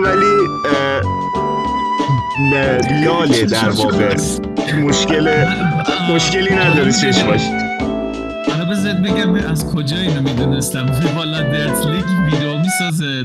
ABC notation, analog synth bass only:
X:1
M:4/4
L:1/16
Q:"Swing 16ths" 1/4=93
K:Dmix
V:1 name="Analog synth bass" clef=bass
G,,,4 z F,,, F,,,2 G,,,2 C,, z4 z | G,,,4 z F,,, F,,,2 G,,,2 B,,, z3 A,,,2- | A,,,4 z B,,, B,,,2 A,,,2 B,,, z A,,,4 | A,,,4 z G,,, G,,,2 z A,,, C,, B,,, z A,,, E,, ^D,, |
D,,2 z C,, z A,,, A,,,4 C,, C,, z4 |]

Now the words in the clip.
ولی لاله در واقع. مشکل مشکلی نداره می‌دونی- چشماش. حالا بذارت بگم از کجا اینو می‌دونستم؟ ویوالا درت لیگ ویدیو می‌سازه